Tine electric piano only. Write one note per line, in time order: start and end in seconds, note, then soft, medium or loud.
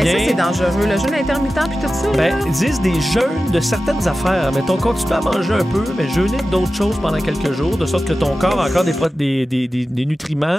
0.00 0.53 G3 medium
0.00 0.55 C4 medium
0.00 0.57 E4 loud
0.00 0.51 G4 medium
0.53 1.84 G3 medium
0.53 1.85 C4 medium
0.57 1.86 E4 medium
1.86 2.64 C4 medium
1.86 2.66 E4 loud
1.86 2.64 G4 medium
2.65 3.96 G#3 medium
2.69 3.98 F4 loud
3.98 4.76 G#3 medium
4.02 4.78 F4 medium
4.78 6.09 G#3 medium
4.78 6.11 F4 medium
6.90 8.21 G#3 medium
6.90 8.22 F4 medium
6.94 8.23 G4 loud
8.23 9.01 G#3 medium
8.23 9.02 F4 medium
8.27 9.03 G4 loud
9.02 9.05 G#3 medium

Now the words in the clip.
Hey, ça, c'est dangereux. Le jeûne intermittent puis tout ça, Ben, là. ils disent des jeûnes de certaines affaires. Mettons, continue à manger un peu, mais jeûner d'autres choses pendant quelques jours, de sorte que ton corps a encore des, des, des, des, des nutriments.